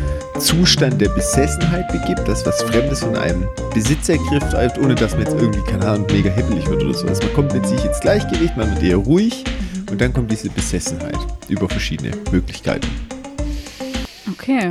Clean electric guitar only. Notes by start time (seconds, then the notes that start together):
0.21 muted clean electric guitar stroke
0.35 C4
0.49 C4
0.63 muted clean electric guitar stroke
0.91 G3
1.05 muted clean electric guitar stroke
1.19 A3
1.33 A3
1.61 muted clean electric guitar stroke
1.89 C4
2.03 C#4
2.17 A#3
2.45 muted clean electric guitar stroke
2.59 A#3
2.73 A#3
3.02 muted clean electric guitar stroke
3.16 G#3
3.29 C4
3.58 muted clean electric guitar stroke
3.72 C#4
3.86 muted clean electric guitar stroke
4.13 C4
4.28 C#4
4.41 D#4
4.69 muted clean electric guitar stroke
4.83 C#4
4.97 C#4
5.12 muted clean electric guitar stroke
5.40 A3
5.54 muted clean electric guitar stroke
5.68 A#3
5.82 A#3
6.10 muted clean electric guitar stroke
6.38 C4
6.52 C#4
6.66 G3
6.94 muted clean electric guitar stroke
7.08 A3
7.22 A#3
7.50 muted clean electric guitar stroke
7.64 D4
7.78 D4
8.06 muted clean electric guitar stroke
8.20 C4
8.34 muted clean electric guitar stroke
8.62 D4
8.76 A#3
8.90 D4
9.18 muted clean electric guitar stroke
9.32 C4
9.46 C4
9.60 muted clean electric guitar stroke
9.88 G3
10.02 muted clean electric guitar stroke
10.16 A3
10.30 A3
10.58 muted clean electric guitar stroke
10.86 C4
11.00 D4
11.14 F4
11.42 muted clean electric guitar stroke
11.57 D#4
11.71 D#4
11.98 muted clean electric guitar stroke
12.13 G#3
12.27 C4
12.55 muted clean electric guitar stroke
12.69 C#4
12.83 muted clean electric guitar stroke
13.11 C4
13.25 C#4
13.39 D4
13.67 muted clean electric guitar stroke
13.80 C4
13.95 C4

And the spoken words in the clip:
Zustand der Besessenheit begibt, dass was Fremdes von einem Besitz ergriff, ohne dass man jetzt irgendwie, keine Ahnung, mega hippelig wird oder sowas. Man kommt mit sich ins Gleichgewicht, man wird eher ruhig und dann kommt diese Besessenheit über verschiedene Möglichkeiten. Okay.